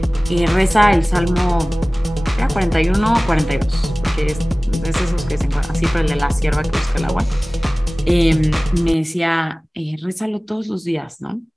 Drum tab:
CC |----------------|----------------|----------------|----------------|
HH |xxoxxxoxxxoxxxox|xxoxxxoxxxoxxxox|xxoxxxoxxxoxxxox|xxoxxxoxxxoxxxox|
SH |x-xxxxxxx-xxxxxx|x-xxxxxxxxxxxxxx|x-xxxxxxx-xxxxxx|x-xxxxxxxxxxxxxx|
CP |-x--x-------x---|-x--x-------xx--|-x--x-------x---|-x--x-------xx--|
T2 |----o-----o-----|o-----o-----o---|--o-----o-----o-|----o-----o-----|
BD |o---o---o---o---|o---o---o-o-o---|o---o---o---o---|o---o---o-o-o---|

CC |x---------------|
HH |xxoxxxoxxxoxxxox|
SH |x-xxxxxxx-xxxxxx|
CP |-x--x-------x---|
T2 |----o-----o-----|
BD |o---o---o---o---|